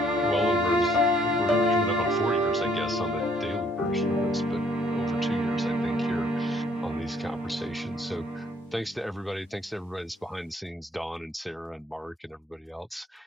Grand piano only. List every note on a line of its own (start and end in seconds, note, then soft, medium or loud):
0.00 1.46 D2 medium
0.00 0.32 D4 medium
0.00 0.16 F4 medium
0.00 0.91 D5 loud
0.16 0.58 F4 medium
0.41 0.84 A2 medium
0.69 1.12 F4 medium
0.94 1.39 D4 medium
0.94 1.45 F5 loud
1.24 1.67 F4 medium
1.49 1.95 A2 medium
1.49 3.17 D5 loud
1.79 2.23 F4 medium
2.07 2.52 D4 medium
2.35 2.80 F4 medium
2.65 3.10 A2 medium
2.93 3.40 F4 medium
3.20 3.69 D4 medium
3.20 3.75 C5 medium
3.52 3.81 F4 medium
3.79 8.43 G2 medium
3.79 4.08 G4 medium
3.88 8.50 G3 medium
3.95 8.57 A#3 medium
4.03 8.64 D4 medium
4.09 8.71 G4 medium
4.17 8.78 D5 medium